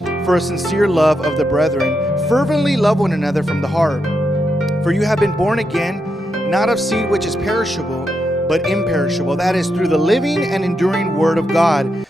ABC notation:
X:1
M:3/4
L:1/16
Q:1/4=105
K:F
V:1 name="Harp"
G4 A4 c4 | d8- d2 z2 | B4 c4 B4 | A4 G4 c3 z |
G4 A4 c4 | d8- d2 z2 | G4 A4 G4 |]
V:2 name="Harp"
z12 | z12 | z12 | z12 |
z12 | z6 d2 f2 g2 | z12 |]
V:3 name="Harp" clef=bass
F,,2 C,2 A,2 C6 | ^F,,2 D,2 ^F,2 A,6 | G,,2 D,2 G,2 B,6 | C,2 A,2 C,2 G,2 C2 E2 |
F,,2 C,2 A,2 C6 | B,,2 F,2 D2 F6 | C,2 G,2 E2 G,6 |]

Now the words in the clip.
for a sincere love of the brethren, fervently love one another from the heart. For you have been born again, not of seed which is perishable, but imperishable. That is through the living and enduring word of God.